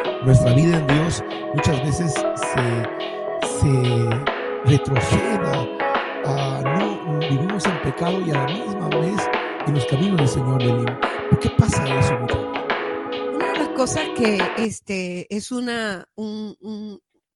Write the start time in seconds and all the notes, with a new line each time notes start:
0.04 E1 E3 F#3 G#3 E4 F#4 D#5, kick, closed hi-hat
0.12 G#3
0.46 closed hi-hat
0.72 kick, closed hi-hat
0.89 snare, clap, closed hi-hat
1.31 F#1, closed hi-hat
1.57 G#3 D#4 F#4 B4, kick, closed hi-hat
1.72 F#1, closed hi-hat
2.15 G#3 E4 F#4 D#5, kick, closed hi-hat
2.24 E5
2.43 E1 G#3 D#4 F#4 B4, kick
2.57 G#1, snare, clap, closed hi-hat
2.84 G#1, kick
3.00 closed hi-hat
3.27 E1
3.42 A1 C#3 A3 B3 G#4 B4, kick, closed hi-hat
3.50 C#4
3.84 closed hi-hat
4.12 G#1, kick
4.26 snare, clap, closed hi-hat
4.69 closed hi-hat
4.95 B3 E4 G#4 C#5, kick, snare
5.09 E1 C#3 G#3 B3 C#4 E4 G#4 B4 C#5, closed hi-hat
5.38 G#2 E3 C#4
5.53 G#1 G3 C#4 E4 B4, kick, closed hi-hat
5.60 G#3
5.80 G#1 G#2 E3 C#4, kick
5.95 snare, clap, closed hi-hat
6.23 G#1
6.37 A1, closed hi-hat
6.66 B1 B3 E4 G#4 C#5
6.79 E1 E3 F#3 G#3 D#4 E4 F#4 B4, kick, closed hi-hat
6.87 G#3
7.21 closed hi-hat
7.50 kick
7.64 snare, clap, closed hi-hat
8.06 F#1, closed hi-hat
8.33 G#3 D#4 F#4 B4, kick, closed hi-hat
8.48 F#1, closed hi-hat
8.91 G#3 D#4 E4 F#4 B4, kick, closed hi-hat
9.17 E1 G#3 D#4 F#4 B4, kick, closed hi-hat
9.34 G#1, snare, clap, closed hi-hat
9.60 G#1, kick
9.75 open hi-hat
10.02 E1, closed hi-hat
10.18 A1 C#3 A3 B3 C#4 E4 G#4 A#4, kick, closed hi-hat
10.27 B4
10.60 closed hi-hat
10.87 G#1, kick
11.02 snare, clap, closed hi-hat
11.44 closed hi-hat
11.73 G#3 C#4 E4 B4, kick
11.86 E1 G#3, closed hi-hat
11.90 C#4 E4 B4
12.28 A3 C#4 E4 G#4 B4, kick, closed hi-hat
12.54 G#1, kick, closed hi-hat
12.70 snare, clap, closed hi-hat
13.12 closed hi-hat
13.40 G#3 C#4 E4 B4, kick
13.54 E1 E3 G#3 D#4 F#4, kick, closed hi-hat
13.58 E4 F#4 B4
13.97 closed hi-hat
14.25 kick
14.39 snare, clap, closed hi-hat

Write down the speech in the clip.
Nuestra vida en Dios muchas veces se, se retroceda. No vivimos en pecado y a la misma vez en los caminos del Señor, Lelim. ¿Por qué pasa eso muchas veces? Una de las cosas que este es una un,